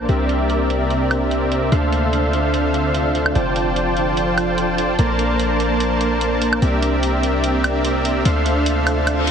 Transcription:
0.08 C2 C3 A#3 C4 D4 G4 A#4 D5 E5, closed hi-hat
0.29 closed hi-hat
0.50 closed hi-hat
0.70 closed hi-hat
0.90 closed hi-hat
1.11 closed hi-hat, high woodblock
1.31 closed hi-hat
1.52 closed hi-hat
1.72 D2 D3 C4 D4 F4 A4 C5 E5 F5, closed hi-hat
1.93 closed hi-hat
2.13 closed hi-hat
2.33 closed hi-hat
2.54 closed hi-hat
2.74 closed hi-hat
2.95 closed hi-hat
3.15 closed hi-hat
3.26 high woodblock
3.35 F1 F3 D4 F4 A4 C5 D5 G5 A5, closed hi-hat
3.56 closed hi-hat
3.76 closed hi-hat
3.97 closed hi-hat
4.17 closed hi-hat
4.38 closed hi-hat, high woodblock
4.58 closed hi-hat
4.78 closed hi-hat
4.99 A#1 A#3 A#4 C5 D5 A5, closed hi-hat
5.19 closed hi-hat
5.39 closed hi-hat
5.60 closed hi-hat
5.80 closed hi-hat
6.01 closed hi-hat
6.21 closed hi-hat
6.42 closed hi-hat
6.53 high woodblock
6.62 C2 C3 A#3 C4 G4 A#4 D5 E5, closed hi-hat
6.83 closed hi-hat
7.03 closed hi-hat
7.23 closed hi-hat
7.44 closed hi-hat
7.64 closed hi-hat, high woodblock
7.85 closed hi-hat
8.05 closed hi-hat
8.25 D2 D3 C4 D4 F4 A4 C5 E5 F5, closed hi-hat
8.46 closed hi-hat
8.66 closed hi-hat
8.87 closed hi-hat, high woodblock
9.07 closed hi-hat, reverse cymbal, high woodblock
9.27 closed hi-hat

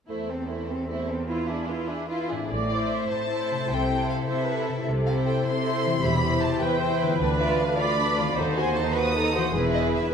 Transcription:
0.09 E2 A3 E4 C5
0.30 C4 A4
0.49 A3 E4 C5
0.69 C4 A4
0.89 A3 E4 C5
1.08 C4 A4
1.28 E4 F4 B4
1.48 D4 E4 G#4
1.68 E4 F4 B4
1.87 D4 E4 G#4
2.08 E4 F4 B4
2.28 A2 D4 E4 G#4
2.36 C4
2.40 E4
2.45 A4
2.49 A1 A2 D5
2.68 E4 C5 D5
2.91 E5
3.09 A2 C5 A5
3.29 E4 C5
3.51 C3
3.55 C4
3.60 E4
3.64 A4
3.69 C2 C3 E4 A4 G5
3.89 E4 A4
4.09 F5
4.27 C3 C5 E5
4.47 E4 A4 B4
4.67 C3 A4
4.73 C4
4.78 E4
4.82 C3 G4
4.87 C2
5.06 E4 C5 F5
5.26 G5
5.45 C3 C6
5.64 E4 C5
5.85 E3
5.90 C4
5.94 E4
5.99 E4 G4 C5
6.03 E1 E2 G4 B5
6.22 E4 C5
6.42 A5
6.61 E2 B4 G5
6.80 E4 C5
7.00 D3 B4
7.06 B3
7.11 F4
7.20 D2 D4 B4
7.39 F4 D5 E5
7.59 D4 B4 F5
7.78 F4 D5 B5
7.98 D4 B4
8.18 D#3 F4 D5
8.23 C4
8.28 F#4
8.32 A4
8.36 D#2 D#4 A4 C5
8.56 F#4 C5 G#5
8.75 D#4 A4 A5
8.96 F#4 B4 C5 D#6
9.15 D#4 A4
9.35 E3 F#4 C5
9.42 B3
9.46 E4
9.51 G#4
9.55 E1 E2 E4 G#4 B4
9.75 D#5
9.94 E3 E5
10.02 D4
10.06 F4

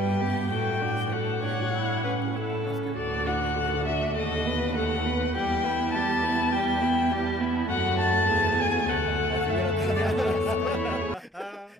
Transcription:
Already playing: G2 G3 B4 G5
0.21 B3 G4
0.50 A2 F#4 A4 G5
0.82 D4 F#4
1.12 F#4 A4 F#5
1.43 D4 C#5
1.73 E4
2.04 C#4 B4
2.35 E4 A4
2.65 C#4
2.96 D2 F#4 A4 D5
3.26 D4 F#4 F#5
3.55 F#4 A4
3.85 D4 F#4 E5
4.15 D#2 A3 A4 D#5
4.45 B3 B4
4.75 A3 A4 F#5
5.05 B3 B4
5.34 E2 G3 G4 G5
5.64 B3 E4
5.94 G3 G4 A5
6.23 B3 E4
6.52 G3 G4 G5
6.81 B3 E4
7.11 G3 G4
7.40 B3 E4
7.69 F#2 A3 F#4 F#5
7.99 A5
8.30 E2 G#4
8.60 G#5
8.89 D2 A3 A4 F#5
9.49 F#2 E5
9.96 D5
10.10 E2 A3 A4 C#5
10.72 E4
11.01 G#4

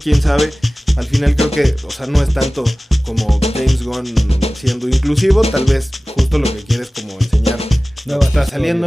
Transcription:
0.00 shekere
0.12 kick, closed hi-hat, shekere
0.25 kick, shekere
0.38 snare, closed hi-hat, shekere
0.51 shekere
0.63 closed hi-hat, shekere
0.76 shekere
0.87 kick, closed hi-hat, shekere
1.01 shekere
1.14 closed hi-hat, shekere
1.26 kick, shekere
1.39 snare, closed hi-hat, shekere
1.52 snare, shekere
1.64 kick, closed hi-hat, shekere
1.78 shekere
1.90 closed hi-hat, shekere
2.03 shekere
2.15 kick, closed hi-hat, shekere
2.28 kick, shekere
2.41 snare, closed hi-hat, shekere
2.54 closed hi-hat, shekere
2.66 closed hi-hat, shekere
2.79 shekere
2.91 kick, closed hi-hat, shekere
3.06 shekere
3.17 closed hi-hat, shekere
3.29 kick, shekere
3.42 snare, closed hi-hat, shekere
3.55 snare, shekere
3.67 kick, closed hi-hat, shekere
3.81 shekere
3.92 closed hi-hat, shekere
4.05 shekere
4.17 kick, snare, closed hi-hat, shekere
4.29 kick, snare, shekere
4.42 snare, closed hi-hat, shekere
4.55 shekere
4.67 closed hi-hat, shekere
4.81 shekere
4.92 kick, closed hi-hat, shekere
5.05 shekere
5.17 closed hi-hat, shekere
5.30 kick, shekere
5.43 snare, closed hi-hat, shekere
5.55 snare, shekere
5.67 kick, closed hi-hat, shekere
5.80 shekere
5.93 closed hi-hat, shekere
6.06 snare, shekere
6.18 kick, closed hi-hat, shekere
6.31 kick, shekere
6.44 snare, closed hi-hat, shekere
6.57 closed hi-hat, shekere
6.70 closed hi-hat, shekere
6.83 shekere
6.95 open hi-hat, shekere
7.09 shekere
7.21 closed hi-hat, shekere
7.32 kick, shekere
7.45 snare, closed hi-hat, shekere
7.58 snare, shekere
7.71 kick, closed hi-hat, shekere
7.84 shekere
7.96 closed hi-hat, shekere
8.09 shekere
8.21 kick, crash, shekere
8.34 kick

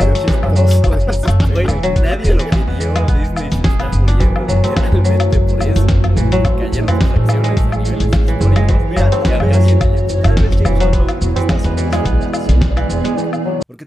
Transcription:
Already playing: E3
0.00 F#1 F#3, cabasa, low woodblock
0.15 A3, closed hi-hat, cabasa
0.28 E3, kick, snare, closed hi-hat, cabasa
0.43 F#2, low woodblock
0.56 F#3, cabasa
0.71 closed hi-hat, cabasa
0.84 F#1, kick, closed hi-hat, cabasa, low woodblock
1.00 cabasa
1.12 cabasa
1.27 F#1 A3, closed hi-hat, cabasa, low woodblock
1.40 kick, snare, closed hi-hat, cabasa
1.55 closed hi-hat
1.68 E1 E3, cabasa, low woodblock
1.83 F#3, closed hi-hat, cabasa
1.96 B3, kick, closed hi-hat, cabasa
2.11 low woodblock
2.24 E1, cabasa
2.39 E3, closed hi-hat, cabasa
2.52 G#3, kick, snare, closed hi-hat, cabasa, low woodblock
2.67 E2 B3
2.80 E3, cabasa
2.95 G#3, closed hi-hat, cabasa, low woodblock
3.08 E1 B3, kick, closed hi-hat, cabasa
3.24 cabasa
3.36 cabasa, low woodblock
3.52 E1, snare, closed hi-hat, cabasa
3.64 G#4, kick, snare, closed hi-hat, cabasa
3.80 B3, closed hi-hat, low woodblock
3.92 F#1, cabasa
4.08 D4, closed hi-hat, cabasa
4.20 E3 F#3 A3 E4 F#4 C#5, kick, closed hi-hat, tabla na, cabasa
4.36 low woodblock
4.48 F#1 F#3, cabasa
4.64 A3, closed hi-hat, tabla na, cabasa
4.76 E3, kick, snare, closed hi-hat, cabasa, low woodblock
4.92 F#2, tabla tin
5.04 F#3, cabasa
5.20 closed hi-hat, tabla tin, cabasa, low woodblock
5.33 F#1, kick, closed hi-hat, cabasa
5.49 cabasa
5.60 tabla na, tabla tin, tabla ge, cabasa, low woodblock
5.76 F#1 A3, closed hi-hat, cabasa
5.89 kick, snare, closed hi-hat, cabasa
6.04 closed hi-hat, tabla tin, tabla ge, low woodblock
6.16 A1 E3, tabla tin, cabasa
6.32 F#3, closed hi-hat, cabasa
6.44 A3 E4 G#4, kick, closed hi-hat, tabla na, cabasa, low woodblock
6.72 A1, cabasa
6.88 E3, closed hi-hat, tabla na, tabla ge, cabasa, low woodblock
7.01 G#3, kick, snare, closed hi-hat, cabasa
7.16 A2 A3, tabla tin
7.29 E3, cabasa, low woodblock
7.44 G#3, closed hi-hat, tabla tin, cabasa
7.57 A1 A3, kick, closed hi-hat, cabasa
7.72 cabasa, low woodblock
7.85 cabasa
8.00 A1, closed hi-hat, cabasa
8.13 kick, snare, closed hi-hat, cabasa, low woodblock
8.28 E3, closed hi-hat
8.41 F#1, tabla na, cabasa
8.56 G#3, closed hi-hat, cabasa, low woodblock
8.69 E3 F#4, kick, closed hi-hat, tabla na, cabasa
8.96 F#1 F#3, cabasa, low woodblock
9.12 A3, closed hi-hat, tabla na, cabasa
9.25 E3, kick, snare, closed hi-hat, cabasa
9.40 F#2, tabla tin, low woodblock
9.53 F#3, cabasa
9.68 closed hi-hat, tabla tin, cabasa
9.81 F#1, kick, closed hi-hat, cabasa, low woodblock
9.97 cabasa
10.08 tabla na, tabla tin, tabla ge, cabasa
10.24 F#1 A3, closed hi-hat, cabasa, low woodblock
10.37 kick, snare, closed hi-hat, cabasa
10.52 closed hi-hat, tabla tin, tabla ge
10.65 E1 E3, tabla tin, cabasa, low woodblock
10.80 F#3, closed hi-hat, cabasa
10.93 B3 G#4 D5, kick, closed hi-hat, tabla na, cabasa
11.08 closed hi-hat, cabasa, low woodblock
11.21 E1, cabasa
11.36 E3, closed hi-hat, tabla na, tabla ge, cabasa
11.49 G#3, kick, snare, closed hi-hat, cabasa, low woodblock
11.64 E2 B3, closed hi-hat, tabla tin, cabasa
11.77 E3, cabasa
11.92 G#3, closed hi-hat, tabla tin, cabasa, low woodblock
12.05 B1 B3, kick, closed hi-hat, cabasa
12.21 cabasa
12.33 cabasa, low woodblock
12.49 B1, snare, closed hi-hat, cabasa
12.61 kick, snare, closed hi-hat, cabasa
12.76 E3, closed hi-hat, low woodblock
12.89 E1, tabla na, cabasa
13.04 G#3, closed hi-hat, cabasa
13.17 E3 E4 F#4 C#5, cabasa
13.33 cabasa, low woodblock
13.45 F#3

